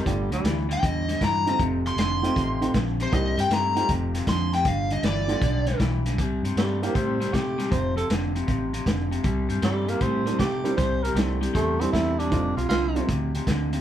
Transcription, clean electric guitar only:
X:1
M:4/4
L:1/8
Q:"Swing" 1/4=157
K:Cmix
V:1 name="Clean electric guitar" clef=bass
[G,,D,] [G,,D,] [G,,E,] [G,,D,] [G,,D,] [G,,D,] [G,,E,] [G,,D,] | [F,,C,] [F,,C,] [F,,D,] [F,,C,] [F,,C,] [F,,C,] [F,,D,] [F,,C,] | [C,G,] [C,G,] [C,A,] [C,G,] [F,,C,] [F,,C,] [F,,D,] [F,,C,] | [G,,D,] [G,,D,] [G,,E,] [G,,D,] [G,,D,] [G,,D,] [G,,E,] [G,,D,] |
[C,G,] [C,G,] [C,A,] [C,G,] [C,G,] [C,G,] [C,A,] [C,G,] | [F,,C,] [F,,C,] [F,,D,] [F,,C,] [F,,C,] [F,,C,] [F,,D,] [F,,C,] | [C,G,] [C,G,] [C,A,] [C,G,] [C,G,] [C,G,] [C,A,] [C,G,] | [C,G,] [C,G,] [C,A,] [C,G,] [C,G,] [C,G,] [C,A,] [C,G,] |
[F,,C,] [F,,C,] [F,,D,] [F,,C,] [F,,C,] [F,,C,] [F,,D,] [F,,C,] |]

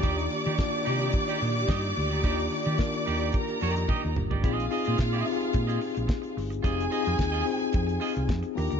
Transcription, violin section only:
X:1
M:4/4
L:1/8
Q:1/4=109
K:Fdor
V:1 name="Violin section"
[dd']8- | [dd']4 [Bb]3 z | [Ff]6- [Ff] z | [Aa]6 z [Bb] |]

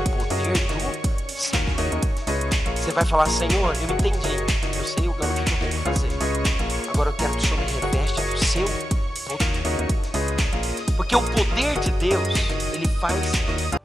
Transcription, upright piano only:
X:1
M:4/4
L:1/16
Q:"Swing 16ths" 1/4=122
K:F#
V:1 name="Upright piano"
[F,FGAcf]2 [F,FGAcd]2 z [D,DFAcd]2 z4 z [D,DFAce] z [C,DFAcd] [C,DFAcd] | z2 [C,EGBcd]2 z [A,EGAce]2 z3 [A,EGAca]3 [EGAce] z [F,FGAcf]- | [F,FGAcf]2 [F,FGAcd]2 z [D,DFAcd]2 z3 [D,DFAcf]3 [D,DFAcd] z [C,EGBce]- | [C,EGBce]2 [C,EGBcd]2 z [A,EGAce]2 z3 [A,EGAca]3 [EGAce] z [F,FGAcf]- |
[F,FGAcf]2 [F,FGAcd]2 z [D,DFAcd]2 z4 z [D,DFAce] z [C,DFAcd] [C,DFAcd] | z2 [C,EGBcd]2 z [A,EGAce]2 z3 [A,EGAca]3 [EGAce] z [F,FGAcf]- | [F,FGAcf]2 [F,FGAcd]2 z [D,DFAcd]2 z3 [D,DFAcf]3 [D,DFAcd] z [C,EGBce] |]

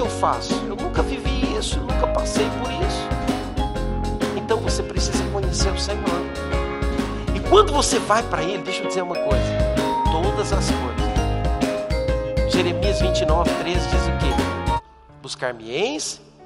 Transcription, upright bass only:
X:1
M:4/4
L:1/16
Q:"Swing" 1/4=130
K:Abmix
V:1 name="Upright bass" clef=bass
G,,,4 F,,,2 G,,,3 z G,,, A,,,3 =G,,,2 | A,,,4 A,,,2 C,,3 z B,,, A,,, G,,,2 _F,,,2 | F,,,4 F,,,2 A,,,3 z A,,, B,,, C,,3 A,,, | D,,4 D,,2 E,,3 z D,, B,,, A,,,2 F,,,2 |
G,,,4 F,,,2 G,,,2 z8 | A,,,2 C,,2 z2 A,,,2 B,,,2 C,,2 E,,2 =G,,,2 | A,,,2 C,,2 z2 B,,,4 A,,,2 A,,,2 =A,,,2 | B,,,2 D,,2 z2 B,,,2 C,,2 D,,2 F,,2 =A,,,2 |]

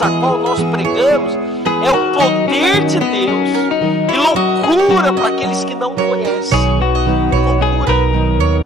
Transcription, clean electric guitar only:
X:1
M:4/4
L:1/16
Q:"Swing 16ths" 1/4=111
K:B
V:1 name="Clean electric guitar"
G6 z6 G2 F2 | D2 C4 B,2 C3 D3 E2 | F2 G2 F6 z6 | G2 F6 G2 A6 |]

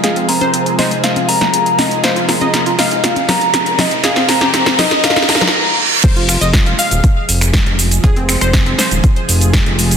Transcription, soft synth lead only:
X:1
M:4/4
L:1/8
Q:1/4=120
K:Fm
V:1 name="Soft synth lead"
f b2 e f b2 e | f b2 e f b2 e | f b2 e f b z2 | z8 |
z8 |]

